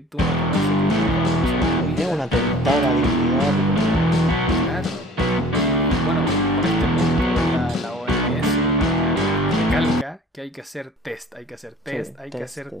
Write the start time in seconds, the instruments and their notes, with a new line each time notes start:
0.19 fingered electric bass E1, overdriven electric guitar E2 B2 E3, kick, snare, crash
0.53 fingered electric bass G1, overdriven electric guitar G2 D3 G3, snare, tambourine, crash
0.90 fingered electric bass A1, overdriven electric guitar A2 E3 A3, snare, crash
1.07 fingered electric bass E1, overdriven electric guitar E2 B2 E3, kick
1.25 snare, tambourine, crash
1.43 fingered electric bass B1, overdriven electric guitar B2 F#3 B3, kick
1.60 fingered electric bass E1, overdriven electric guitar E2 B2 E3, kick, snare, crash
1.78 fingered electric bass E1, overdriven electric guitar E2 B2
1.97 snare, tambourine, crash
2.32 fingered electric bass B1, overdriven electric guitar B2 F#3 B3, kick, snare, crash
2.50 fingered electric bass E1, overdriven electric guitar E2 B2
2.66 overdriven electric guitar D3 A3 D4, snare, tambourine, crash
2.70 fingered electric bass D2
3.02 fingered electric bass E1, overdriven electric guitar E2 B2 E3, kick, snare, crash
3.39 fingered electric bass G1, overdriven electric guitar G2 D3 G3, snare, tambourine, crash
3.76 fingered electric bass A1, overdriven electric guitar A2 E3 A3, snare, crash
3.95 fingered electric bass E1, overdriven electric guitar E2 B2 E3, kick
4.12 snare, tambourine, crash
4.29 fingered electric bass B1, overdriven electric guitar B2 F#3 B3, kick
4.48 fingered electric bass E1, overdriven electric guitar E2 B2 E3, kick, snare, crash
4.64 fingered electric bass E1, overdriven electric guitar E2 B2
4.84 snare, tambourine, crash
5.18 fingered electric bass B1, overdriven electric guitar B2 F#3 B3, kick, snare, crash
5.38 fingered electric bass E1, overdriven electric guitar E2 B2
5.53 fingered electric bass D2, overdriven electric guitar D3 A3 D4, snare, tambourine, crash
5.90 fingered electric bass E1, overdriven electric guitar E2 B2 E3, kick, snare, crash
6.26 fingered electric bass G1, overdriven electric guitar G2 D3 G3, snare, tambourine, crash
6.63 fingered electric bass A1, overdriven electric guitar A2 E3 A3, snare, crash
6.81 fingered electric bass E1, overdriven electric guitar E2 B2 E3, kick
6.98 snare, tambourine, crash
7.17 fingered electric bass B1, overdriven electric guitar B2 F#3 B3, kick
7.36 fingered electric bass E1, overdriven electric guitar E2 B2 E3, kick, snare, crash
7.55 fingered electric bass E1, overdriven electric guitar E2 B2
7.69 tambourine
7.73 snare, crash
8.08 fingered electric bass B1, overdriven electric guitar B2 F#3 B3, kick, snare, crash
8.27 fingered electric bass E1, overdriven electric guitar E2 B2
8.43 fingered electric bass D2, overdriven electric guitar D3 A3 D4, snare, tambourine, crash
8.79 fingered electric bass E1, overdriven electric guitar E2 B2 E3, kick, snare, crash
9.16 fingered electric bass G1, overdriven electric guitar G2 D3 G3, snare, tambourine, crash
9.51 fingered electric bass A1, overdriven electric guitar A2 E3 A3, snare, crash
9.69 fingered electric bass E1, overdriven electric guitar E2 B2 E3, kick
9.85 tambourine, crash
9.89 snare